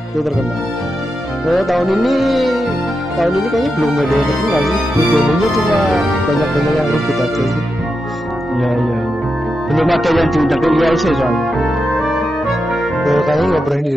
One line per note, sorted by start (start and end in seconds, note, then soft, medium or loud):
0.00 0.13 A#1 soft
0.00 0.12 A#2 soft
0.00 0.12 F3 soft
0.00 0.12 F4 soft
0.08 0.16 A#4 soft
0.31 0.70 A#1 soft
0.31 0.71 A#2 medium
0.31 1.00 A#2 medium
0.31 1.23 F3 soft
0.31 1.23 A#3 soft
0.31 1.23 D4 soft
0.31 1.23 D4 medium
0.31 0.76 A#4 soft
0.31 1.30 A#4 soft
0.31 0.41 F5 medium
0.31 1.23 F6 soft
0.56 0.74 A#3 soft
0.56 0.74 D4 soft
0.56 0.80 A5 medium
0.79 1.17 F1 medium
0.79 1.17 F2 medium
0.79 1.26 D5 medium
0.79 1.04 G5 medium
1.03 1.21 A#3 medium
1.03 1.21 D4 medium
1.03 1.26 F5 medium
1.26 1.64 C2 medium
1.26 1.64 C3 medium
1.26 1.72 F3 soft
1.26 2.18 A3 soft
1.26 1.73 C4 soft
1.26 2.19 F4 soft
1.26 1.73 A4 soft
1.26 1.71 C5 medium
1.26 1.34 D#5 medium
1.26 1.71 F6 soft
1.49 1.67 A3 soft
1.49 1.67 F4 soft
1.49 1.72 F5 medium
1.72 2.10 C2 medium
1.72 2.10 C3 medium
1.72 2.18 F3 soft
1.72 2.21 C4 medium
1.72 2.22 A4 soft
1.72 2.63 C5 medium
1.72 2.17 D#5 medium
1.72 2.18 F6 medium
1.96 2.13 A3 medium
1.96 2.13 F4 medium
2.19 2.56 A#1 soft
2.19 2.55 A#2 medium
2.19 3.12 F3 medium
2.19 4.04 A#3 medium
2.19 3.09 D4 soft
2.19 4.00 D4 medium
2.19 3.10 A#4 medium
2.19 2.42 F5 medium
2.19 3.09 F6 soft
2.42 2.59 A#3 medium
2.42 2.59 D4 medium
2.42 2.65 A#5 medium
2.64 3.01 F1 medium
2.64 3.01 F2 medium
2.64 3.54 F4 medium
2.64 2.87 A5 medium
2.88 3.05 A#3 medium
2.88 3.05 D4 medium
2.88 3.11 G5 medium
3.10 3.47 D2 medium
3.10 3.55 D3 medium
3.10 3.47 D3 medium
3.10 3.55 D4 medium
3.10 3.56 A#4 medium
3.10 3.18 F5 medium
3.10 3.55 F6 medium
3.33 3.51 A#3 soft
3.33 3.51 D4 medium
3.33 3.56 G5 medium
3.56 3.94 D2 medium
3.56 4.04 D3 medium
3.56 3.94 D3 medium
3.56 4.01 D4 medium
3.56 4.02 A#4 medium
3.56 3.79 F5 medium
3.56 4.02 F6 medium
3.79 3.97 A#3 medium
3.79 3.97 D4 medium
3.79 4.02 G5 medium
4.02 4.44 C2 medium
4.02 4.94 C3 medium
4.02 4.44 C3 medium
4.02 4.92 A3 medium
4.02 4.14 C4 medium
4.02 4.96 D#4 medium
4.02 4.14 D#4 medium
4.02 4.92 D#4 medium
4.02 4.99 A4 medium
4.02 4.49 C5 medium
4.02 4.26 A5 medium
4.02 4.93 D#6 medium
4.15 4.26 A3 soft
4.15 4.25 C4 medium
4.25 4.36 C4 soft
4.25 4.38 D#4 soft
4.25 4.49 C6 medium
4.37 4.49 A3 medium
4.37 4.47 C4 soft
4.48 4.90 C2 medium
4.48 4.90 C3 medium
4.48 4.59 C4 medium
4.48 4.60 D#4 medium
4.48 4.94 A4 medium
4.48 4.72 D6 medium
4.60 4.72 A3 medium
4.60 4.70 C4 medium
4.72 4.82 C4 medium
4.72 4.84 D#4 medium
4.72 4.95 D#6 medium
4.83 4.95 A3 soft
4.83 4.95 C4 medium
4.94 5.37 A#1 medium
4.94 5.41 A#2 medium
4.94 5.39 A#2 medium
4.94 5.37 A#2 medium
4.94 5.43 A#3 medium
4.94 5.05 D4 medium
4.94 5.06 F4 medium
4.94 5.41 F4 medium
4.94 5.42 F4 medium
4.94 5.41 F4 medium
4.94 5.42 A#4 medium
4.94 5.18 D6 loud
4.94 5.42 D6 medium
5.06 5.18 A#3 medium
5.06 5.16 D4 medium
5.17 5.28 D4 medium
5.17 5.30 F4 medium
5.17 5.26 A#5 medium
5.29 5.42 A#3 medium
5.29 5.42 D4 medium
5.41 5.84 F1 medium
5.41 5.84 F2 medium
5.41 5.88 C3 medium
5.41 5.90 A3 medium
5.41 5.52 C4 medium
5.41 5.52 D#4 medium
5.41 5.89 D#4 medium
5.41 5.89 F4 medium
5.41 5.89 A4 medium
5.41 5.65 C6 medium
5.41 5.89 D#6 medium
5.52 5.65 A3 medium
5.52 5.65 F4 medium
5.65 5.77 C4 medium
5.65 5.77 D#4 medium
5.65 5.90 A5 medium
5.77 5.89 A3 medium
5.77 5.89 F4 medium
5.88 6.31 G1 medium
5.88 6.31 G2 medium
5.88 6.37 D3 medium
5.88 6.00 G3 medium
5.88 6.36 A#3 medium
5.88 6.36 D4 medium
5.88 6.00 D4 medium
5.88 6.37 G4 medium
5.88 6.35 A#4 medium
5.88 6.38 A#4 medium
5.88 6.13 G5 loud
5.88 6.35 D6 medium
6.01 6.13 A#3 medium
6.01 6.13 G4 medium
6.13 6.25 G3 medium
6.13 6.25 D4 medium
6.13 6.37 A#5 medium
6.25 6.37 A#3 soft
6.25 6.37 G4 soft
6.35 6.78 F1 medium
6.35 6.78 F2 medium
6.35 6.84 C3 medium
6.35 6.48 A3 medium
6.35 6.83 C4 medium
6.35 6.82 F4 medium
6.35 6.83 F4 medium
6.35 6.48 F4 medium
6.35 6.83 C5 medium
6.35 6.60 A5 medium
6.35 6.82 F6 medium
6.48 6.60 C4 soft
6.48 6.60 A4 soft
6.59 6.72 A3 medium
6.59 6.72 F4 medium
6.59 6.84 G5 medium
6.73 6.84 C4 soft
6.73 6.84 A4 soft
6.82 7.26 A#1 medium
6.82 7.55 A#2 medium
6.82 7.26 A#2 medium
6.82 6.95 A#3 medium
6.82 7.55 D4 medium
6.82 7.25 F4 medium
6.82 7.54 F4 medium
6.82 6.95 F4 medium
6.82 7.53 D5 medium
6.82 7.54 D5 medium
6.82 7.55 F5 medium
6.82 7.54 F6 medium
6.96 7.08 D4 soft
6.96 7.08 A#4 soft
7.09 7.20 A#3 soft
7.09 7.20 F4 soft
7.21 7.32 D4 soft
7.21 7.32 A#4 soft
7.31 7.74 A#1 medium
7.31 7.74 A#2 medium
7.31 7.43 A#3 soft
7.31 7.44 F4 soft
7.31 7.42 A4 medium
7.44 7.56 D4 soft
7.44 7.56 A#4 soft
7.55 7.68 A#3 soft
7.55 7.68 F4 soft
7.55 7.66 A#4 medium
7.68 7.80 D4 soft
7.68 7.80 A#4 soft
7.78 8.17 A#1 soft
7.78 8.46 A#2 medium
7.78 8.17 A#2 medium
7.78 8.70 F3 soft
7.78 8.70 C#4 soft
7.78 8.74 C#4 medium
7.78 9.63 F4 soft
7.78 7.90 F4 medium
7.78 8.24 A#5 soft
7.78 8.24 C#6 soft
8.03 8.21 A#3 soft
8.03 8.21 C#4 soft
8.03 8.14 G#4 medium
8.03 8.21 F5 soft
8.26 8.64 F1 medium
8.26 8.64 F2 medium
8.26 8.37 F#4 medium
8.26 8.74 A#5 soft
8.26 8.76 A#5 soft
8.50 8.68 A#3 soft
8.50 8.68 C#4 soft
8.50 8.74 F4 medium
8.50 8.68 F5 soft
8.73 9.11 C2 medium
8.73 9.11 C3 medium
8.73 10.57 F3 soft
8.73 9.67 A3 soft
8.73 9.22 C4 soft
8.73 8.85 D#4 medium
8.73 9.20 A5 soft
8.73 10.14 C6 medium
8.97 9.15 A3 soft
8.97 9.15 C4 soft
8.97 9.08 F4 medium
8.97 9.15 F5 soft
9.20 9.58 C2 medium
9.20 9.58 C3 medium
9.20 9.67 D#4 medium
9.20 9.44 A5 medium
9.44 9.62 A3 medium
9.44 9.62 C4 medium
9.44 9.61 F5 soft
9.44 9.70 A5 medium
9.67 10.04 A#1 medium
9.67 10.05 A#2 medium
9.67 11.53 A#3 medium
9.67 10.13 C#4 medium
9.67 11.49 F4 medium
9.67 9.91 F4 medium
9.67 10.60 A#5 medium
9.90 10.08 A#3 medium
9.90 10.08 C#4 soft
9.90 10.14 A#4 medium
9.90 10.09 F5 medium
10.14 10.51 F1 medium
10.14 10.51 F2 medium
10.14 10.62 C4 medium
10.14 10.25 G#4 medium
10.14 10.60 C#6 medium
10.37 10.54 A#3 medium
10.37 10.54 C#4 medium
10.37 10.60 F#4 medium
10.37 10.55 F5 medium
10.60 10.97 C#2 medium
10.60 10.97 C#3 medium
10.60 11.06 F3 medium
10.60 11.07 A#3 medium
10.60 10.83 F4 medium
10.60 11.08 A#5 medium
10.60 11.05 C#6 medium
10.83 11.00 A#3 medium
10.83 11.01 C#4 medium
10.83 11.06 F#4 medium
10.83 11.01 F5 medium
11.06 11.43 C#2 medium
11.06 11.44 C#3 medium
11.06 11.52 F3 medium
11.06 11.51 C#4 medium
11.06 11.53 F4 medium
11.06 11.53 G#5 medium
11.06 11.52 C#6 medium
11.28 11.47 A#3 medium
11.28 11.46 C#4 medium
11.28 11.47 F5 medium
11.51 11.90 C2 medium
11.51 11.89 C3 medium
11.51 12.46 D#3 medium
11.51 12.43 A3 medium
11.51 12.42 D#4 medium
11.51 12.44 D#4 medium
11.51 11.76 A4 loud
11.51 12.45 A5 medium
11.51 12.42 C6 medium
11.75 11.93 A3 medium
11.75 11.93 D#4 medium
11.75 11.99 C5 medium
11.75 11.93 D#5 medium
11.99 12.35 C2 medium
11.99 12.35 C3 medium
11.99 12.22 D5 medium
12.21 12.38 A3 medium
12.21 12.39 D#4 medium
12.21 12.45 D#5 medium
12.21 12.39 D#5 medium
12.44 12.81 A#1 medium
12.44 12.81 A#2 medium
12.44 12.90 F3 medium
12.44 12.91 A#3 medium
12.44 13.35 F4 medium
12.44 12.90 F4 medium
12.44 12.55 C#5 loud
12.44 13.37 F5 medium
12.44 12.90 A#5 medium
12.67 12.85 A#3 medium
12.67 12.85 C#4 medium
12.67 12.90 A#4 medium
12.67 12.84 F5 medium
12.90 13.28 F1 medium
12.90 13.27 F2 medium
12.90 13.36 D#3 medium
12.90 13.37 A3 medium
12.90 13.38 D#4 medium
12.90 13.37 C5 medium
12.90 13.38 A5 medium
13.13 13.31 A3 medium
13.13 13.32 D#4 medium
13.13 13.31 F5 medium
13.37 13.69 F#1 medium
13.37 13.69 F#2 medium
13.37 13.69 C#3 medium
13.37 13.69 A#3 medium
13.37 13.69 C#4 medium
13.37 13.61 F#4 medium
13.37 13.69 F#5 medium
13.37 13.69 A#5 medium
13.60 13.69 A#3 soft
13.60 13.69 C#4 soft
13.60 13.69 A#4 medium
13.60 13.69 C#5 soft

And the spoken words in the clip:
itu terkenal. Nah, tahun ini tahun ini kayaknya belum ada yang terkenal sih. Itu demonya cuma banyak-banyak yang ribut aja sih. Ya, ya, ya. Belum ada yang diundang ke ILC soalnya. ya. Eh, kayaknya nggak berani